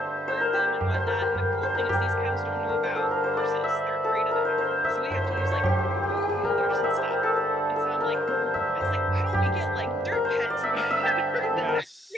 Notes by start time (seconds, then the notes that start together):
Already playing: G2 D3 G4 C5 E5
0.01 tabla te
0.28 C5, tabla tin
0.40 A#4
0.53 G4, tabla na
0.81 tabla na, tabla ge
0.94 C5
1.07 A#4
1.22 G4
1.35 tabla na, tabla ge
1.63 C5, tabla te
1.75 A#4
1.89 G2 D3 G4, tabla na, tabla ge
2.43 tabla te
2.56 tabla te
2.69 A#4, tabla ke
2.84 C5, tabla te
2.96 A4, tabla na
3.11 A#4
3.24 C5, tabla na
3.37 D5
3.51 tabla na
3.64 E5
4.04 A4, tabla tin
4.31 A#4
4.45 C5
4.58 C5, tabla te
4.71 tabla te
4.84 E5, tabla ke
4.98 tabla te
5.10 C5, tabla na, tabla ge
5.19 C5
5.24 C5
5.31 C5
5.37 C5, tabla ge
5.45 C5
5.51 C5
5.64 G4, tabla na, tabla ge
5.71 G4
5.79 G4
5.85 G4
5.91 G4
5.97 G4
6.03 G4
6.09 G4
6.17 G4, tabla te
6.22 G4
6.29 G4, tabla te
6.44 A#4, tabla ke
6.57 C5, tabla te
6.70 D5, tabla na
6.84 E5
6.97 C5
7.11 A#4
7.23 A4, tabla na
7.32 C5 D5
7.76 A4, tabla tin
8.01 A#4
8.15 C5
8.27 C5, tabla te
8.42 tabla te
8.54 E5, tabla ke
8.68 tabla te
8.81 C5, tabla na, tabla ge
9.08 tabla ge
9.33 G4, tabla na, tabla ge
9.87 tabla te
10.01 tabla te
10.12 A#4, tabla ke
10.25 C5, tabla te
10.39 tabla na
10.50 D5
10.63 E5
10.77 F5
10.90 E5, tabla te
11.03 G5
11.17 tabla te
11.43 A4, tabla tin
11.68 A#4